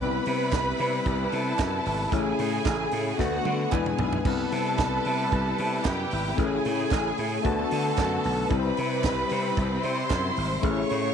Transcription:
Already playing: B4
0.00 C2 C3 G3 B3 C4 D#4 E4 B4 B5
0.07 E4
0.26 C3, open hi-hat
0.52 C2, kick, snare, clap, closed hi-hat
0.78 C3, open hi-hat
1.06 C2, kick, closed hi-hat
1.32 C3 A4 A5, open hi-hat
1.59 F#2, kick, snare, clap, closed hi-hat
1.86 G#1, open hi-hat
2.11 A1 C#3 A3 C#4 E4 G#4 C#5 G#5, kick, closed hi-hat
2.39 A2, open hi-hat
2.65 A1, kick, snare, clap, closed hi-hat
2.91 A2, open hi-hat
3.18 D2 D3 A3 B3 D4 F#4 B4 F#5, kick, snare
3.45 D3, high tom
3.71 E2 G#3 B3 D4 E4 G#4 B4 G#5, kick, clap, mid tom
3.86 mid tom
3.99 B1, floor tom
4.13 floor tom
4.25 C2 C3 G3 B3 C4 E4 A4 B4 A5, kick, crash
4.52 C3, open hi-hat
4.79 C2, kick, snare, clap, closed hi-hat
5.04 C3, open hi-hat
5.32 C2, kick, closed hi-hat
5.58 C3, open hi-hat
5.84 F#2 G4 G5, kick, snare, clap, closed hi-hat
6.11 G#1, open hi-hat
6.36 A1 C#3 A3 C#4 E4 G#4 B4 G#5, kick, closed hi-hat
6.46 C#5
6.65 A2, open hi-hat
6.91 A1, kick, snare, clap, closed hi-hat
7.17 A2, open hi-hat
7.43 D2 D3 A3 B3 D4 F#4 A4 B4 A5, kick, closed hi-hat
7.71 D3, open hi-hat
7.97 F#2, kick, snare, clap, closed hi-hat
8.24 B1, open hi-hat
8.49 C2 C3 G3 C4 E4 G4 B4 B5, kick, closed hi-hat
8.59 C5
8.77 C3, open hi-hat
9.04 C2, kick, snare, clap, closed hi-hat
9.29 C3, open hi-hat
9.57 C2, kick, closed hi-hat
9.83 C3 C5 C6, open hi-hat
10.10 F#2, kick, snare, clap, closed hi-hat
10.36 G#1, open hi-hat
10.62 A1 C#3 A3 C#4 E4 G#4 B4 C#5 C#6, kick, closed hi-hat
10.71 C#5
10.89 A2, open hi-hat

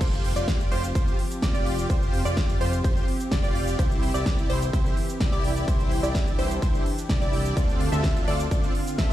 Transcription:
0.01 F1 F3 C4 F4 G4 C5, kick, closed hi-hat, ride, crash, shaker
0.13 shaker
0.24 open hi-hat
0.36 F1 F4 G4 D5, closed hi-hat, shaker
0.48 kick, snare, closed hi-hat, ride, shaker
0.60 shaker
0.72 F1 F4 G4 C5, open hi-hat
0.83 closed hi-hat, shaker
0.95 F1 F4 G4 C5, kick, closed hi-hat, ride, shaker
1.08 shaker
1.19 open hi-hat
1.31 closed hi-hat, shaker
1.42 F1 F4 G4 D5, kick, snare, closed hi-hat, ride, shaker
1.54 F1 F4 G4 D5, closed hi-hat, shaker
1.66 open hi-hat
1.78 closed hi-hat, shaker
1.90 F1 F4 G4 C5, kick, closed hi-hat, ride, shaker
2.02 shaker
2.13 open hi-hat
2.25 F1 F4 G4 D5, closed hi-hat, shaker
2.37 kick, snare, closed hi-hat, ride, shaker
2.50 shaker
2.61 F1 F4 G4 C5, open hi-hat
2.73 closed hi-hat, shaker
2.84 F1 F4 G4 C5, kick, closed hi-hat, ride, shaker
2.97 shaker
3.08 open hi-hat
3.20 closed hi-hat, shaker
3.31 F1 F4 G4 D5, kick, snare, closed hi-hat, ride, shaker
3.43 F1 F4 G4 D5, closed hi-hat, shaker
3.55 open hi-hat
3.68 shaker
3.79 C2 E3 E4 G4 C5, kick, closed hi-hat, ride, shaker
3.91 shaker
4.03 open hi-hat
4.14 C2 E4 G4 D5, closed hi-hat, shaker
4.26 kick, snare, closed hi-hat, ride, shaker
4.38 shaker
4.50 C2 E4 G4 C5, open hi-hat
4.62 closed hi-hat, shaker
4.73 C2 E4 G4 C5, kick, closed hi-hat, ride, shaker
4.86 shaker
4.97 open hi-hat
5.09 closed hi-hat, shaker
5.20 C2 E4 G4 D5, kick, snare, closed hi-hat, ride, shaker
5.32 C2 E4 G4 D5, closed hi-hat, shaker
5.44 open hi-hat
5.56 closed hi-hat, shaker
5.68 C2 D4 E4 G4 C5, kick, closed hi-hat, ride, shaker
5.80 closed hi-hat, shaker
5.91 open hi-hat
6.03 C2 E4 G4 D5, closed hi-hat, shaker
6.15 kick, snare, closed hi-hat, ride, shaker
6.27 shaker
6.39 C2 E4 G4 C5, open hi-hat
6.51 closed hi-hat, shaker
6.62 C2 E4 G4 C5, kick, closed hi-hat, ride, shaker
6.75 shaker
6.86 open hi-hat
6.98 closed hi-hat, shaker
7.09 C2 E4 G4 D5, kick, snare, closed hi-hat, ride, shaker
7.21 C2 E4 G4 D5, closed hi-hat, shaker
7.33 open hi-hat
7.45 closed hi-hat, shaker
7.57 D2 D3 C4 D4 F4 A4 D5, kick, closed hi-hat, ride, shaker
7.69 shaker
7.80 open hi-hat
7.92 D2 C4 D4 F4 A4 E5, shaker
8.04 kick, snare, closed hi-hat, ride, shaker
8.16 shaker
8.28 D2 C4 D4 F4 A4 D5, open hi-hat
8.39 closed hi-hat, shaker
8.51 D2 C4 D4 F4 A4 D5, kick, closed hi-hat, ride, shaker
8.64 shaker
8.75 open hi-hat
8.87 closed hi-hat, shaker
8.98 D2 C4 D4 F4 A4 E5, kick, snare, closed hi-hat, ride, shaker

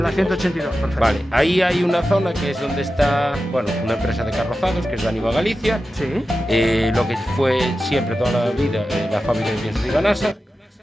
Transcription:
0.06 G1 C3 G3 B3 E4 G4, brush sweep, kick, snare
0.26 A4
0.38 B1 C3 G3 B3 E4 G4 B4, kick, snare, hi-hat pedal
0.59 D5, snare
0.71 C#2 C#3 E3 A3 C#4 G4 C#5, brush sweep, kick, snare
1.03 D2 C#3 E3 A3 C#4 G4, kick, snare, hi-hat pedal
1.36 E2 C#3 E3 A3 C#4 G4, brush sweep, kick, snare
1.69 B2 C#3 E3 A3 C#4 G4, kick, snare, hi-hat pedal
1.89 E5, snare
2.02 A2 D3 F3 C4 D4 A4 F5, brush sweep, kick, snare
2.23 A4
2.34 F#2 D3 F3 C4 D4 A4 C5, kick, snare, hi-hat pedal
2.55 E5, snare
2.67 F2 D3 F3 C4 D4 A4 F5, brush sweep, kick, snare
2.89 E5
3.00 A2 D3 F3 C4 D4 A4 D5, kick, snare, hi-hat pedal
3.20 C5
3.33 G2 D3 F3 B3 D4 G4 B4, brush sweep, kick, snare
3.53 C5
3.66 F2 D3 F3 B3 D4 G4 D5, kick, snare, hi-hat pedal
3.87 E5, snare
3.99 D2 D3 F3 B3 D4 G4 F5, brush sweep, kick, snare
4.21 E5
4.32 C2 D3 F3 B3 D4 G4 D5, kick, snare, hi-hat pedal
4.52 C5, snare
4.65 B1 D3 F3 B3 D4 G4 B4, brush sweep, kick, snare
4.85 D5
4.97 A1 D3 F3 B3 D4 G4, kick, snare, hi-hat pedal
5.17 G3 B3 D4 F4 G4
5.30 G1 D3 F3 B3 D4 G4, brush sweep, kick, snare
5.63 B1 D3 F3 B3 D4 G4, kick, snare, hi-hat pedal
5.83 snare
5.95 A1 E3 G3 C4 E4 A4, brush sweep, kick, snare
6.28 B1 E3 G3 C4 E4 A4 F5, kick, snare, hi-hat pedal
6.48 A3 B3 C4 E4 G4 D#5, snare
6.61 C2 E3 G3 C4 E4 A4 E5, brush sweep, kick, snare
6.83 F5
6.93 G2 E3 G3 C4 E4 A4 G5, kick, snare, hi-hat pedal
7.14 A5, snare
7.26 G2 D3 F3 B3 D4 G4 B5, brush sweep, kick, snare
7.39 C6
7.50 B5
7.59 F#2 D3 F3 B3 D4 G4 A5, kick, snare, hi-hat pedal
7.78 G3 B3 D4 F4 G4 G5, snare
7.91 G2 D3 F3 B3 D4 G4 F5, brush sweep, kick, snare
8.12 D5
8.24 A2 D3 F3 B3 D4 G4 B4, kick, snare, hi-hat pedal
8.44 G4, snare
8.56 G2 C3 E3 A3 C4 D4 E4 G4 A4, brush sweep, kick, snare
8.78 C5
8.89 E2 C3 E3 A3 E4 A4 E5, kick, snare, hi-hat pedal
9.10 C#5, snare
9.23 C2 C3 E3 A3 E4 A4 D5
9.33 snare
9.42 G5, snare
9.55 D2 C3 E3 A3 E4 A4, snare, hi-hat pedal
9.75 kick, crash
9.88 C2 C3 G3 B3 E4 G4 C5, brush sweep, kick, snare
10.21 A1 C3 G3 B3 E4 G4 E5, kick, snare, hi-hat pedal

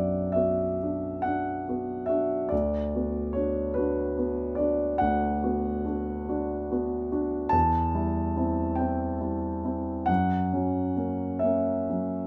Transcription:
Already playing: F#2 B3 D4 F#4 D5 E5 F#5 G5
0.32 B3 F#4 E5
0.82 D4 F#4
1.22 D4 F#4 F#5
1.69 B3 F#4
2.06 D4 F#4 E5
2.49 D2 D5
2.95 B3 F#4
3.33 D4 F#4 C#5
3.74 D4 F#4 B4
4.17 B3 F#4
4.55 D4 F#4 D5
4.98 D2 F#5
5.43 B3 F#4
5.85 D4 F#4
6.29 D4 F#4
6.71 B3 F#4
7.12 D4 F#4
7.49 E2 A5
7.94 G3 E4
8.37 C4 E4
8.76 C4 E4 G5
9.21 G3 E4
9.65 C4 E4
10.06 F#2 F#5
10.53 F#3 C#4
10.96 A#3 C#4
11.39 A#3 C#4 E5
11.90 F#3 C#4

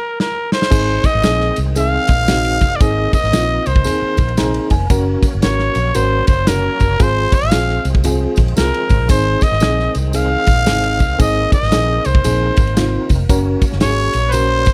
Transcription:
Already playing: A#4
0.20 A#4, snare
0.52 C5, snare
0.62 snare
0.70 G#1 D#3 G#3 C4 D#4 G#4, kick, crash, tambourine, muted conga
1.03 D#5, kick, ride, tambourine, muted conga
1.15 G#1
1.22 A#1 C4 D#4 G#4, snare, ride, tambourine, high conga
1.40 snare
1.56 C2, ride, tambourine
1.75 C4 D#4 G#4 F5, ride, tambourine, muted conga
2.08 A#1, kick, ride, tambourine, low conga
2.28 C4 D#4 F#4, snare, ride, tambourine, high conga
2.45 ride
2.60 F#1, kick, ride, tambourine, high conga
2.76 D5
2.80 G#1 A#3 C4 D#4 G#4 D#5, kick, ride, tambourine, muted conga
3.12 D#5, kick, ride, tambourine, muted conga
3.23 G#1, snare
3.32 A#1 C4 D#4 F4, snare, ride, tambourine, high conga
3.66 C2 C5, ride, tambourine
3.76 kick
3.84 C4 D#4 G#4, ride, tambourine, muted conga, low conga
4.02 muted fingered electric bass stroke
4.17 A#1, kick, ride, tambourine, low conga
4.28 ride
4.37 C4 D#4 G#4 A#5, snare, ride, tambourine, high conga
4.54 ride
4.70 F1 G#5, kick, open hi-hat, ride, tambourine, high conga
4.90 F#1 F#3 A#3 C#4 F#4 A#4, kick, hi-hat pedal, ride, tambourine, muted conga
5.23 kick, ride, tambourine, muted conga
5.35 F#1
5.42 G#1 C#4 F#4 A#4 C#5, snare, ride, tambourine, high conga
5.59 snare
5.75 A#1, ride, tambourine
5.95 G#1 C#4 F#4 A#4 C5, ride, tambourine, muted conga
6.27 F#1 C5, kick, ride, tambourine, low conga
6.47 C#4 F#4 A#4, snare, ride, tambourine, high conga
6.80 F#1, kick, ride, tambourine, high conga
6.99 G#1 F3 G#3 C4 F4 G#4 C5, kick, ride, tambourine, muted conga
7.32 F5, kick, ride, tambourine, muted conga
7.43 G#1
7.51 A#1 C4 F4 G#4, snare, ride, tambourine, high conga
7.69 snare
7.85 C2, ride, tambourine
7.95 kick
8.04 C4 F4 G#4, ride, tambourine, muted conga, low conga
8.36 A#1, kick, ride, tambourine, low conga
8.48 ride
8.57 C2 C4 F4 G#4 A#4, snare, ride, tambourine, high conga
8.74 ride
8.89 G#1, kick, open hi-hat, ride, tambourine, high conga
9.00 A#1
9.09 G#1 D#3 C4 D#4 G#4 C5, kick, hi-hat pedal, ride, tambourine, muted conga
9.41 D#5, kick, ride, tambourine
9.52 G#1, snare
9.60 A#1 C4 D#4 G#4, snare, ride, tambourine, high conga
9.79 snare
9.95 C2, ride, tambourine
10.13 C4 D#4 G#4 F5, ride, tambourine, muted conga
10.46 A#1, kick, ride, tambourine, low conga
10.66 G#1 C4 D#4 G#4, snare, ride, tambourine, high conga
10.83 ride
11.00 C2, kick, ride, tambourine, high conga
11.19 G#1 A#3 C4 D#4 G#4 D#5, kick, ride, tambourine, muted conga
11.52 D#5, kick, ride, tambourine, muted conga
11.63 G#1, snare
11.72 A#1 C4 D#4 G#4, snare, ride, tambourine, high conga
12.05 C2 C5, ride, tambourine
12.15 kick
12.24 A#1 C4 D#4 G#4, ride, tambourine, muted conga, low conga
12.57 G#1, kick, ride, tambourine, low conga
12.67 ride
12.77 C4 D#4 F4, snare, ride, tambourine, high conga
13.09 F1, kick, open hi-hat, ride, tambourine, high conga
13.29 F#1 F#3 C#4 F#4 A#4, kick, hi-hat pedal, ride, tambourine, muted conga
13.61 kick, ride, tambourine
13.72 F#1, snare
13.80 G#1 C#4 F#4 G#4 C#5, snare, ride, tambourine, high conga
14.13 A#1, ride, tambourine
14.29 B4 C5, tambourine
14.33 C#4 F#4 A#4, ride, muted conga
14.65 G#1, kick, ride, tambourine, low conga

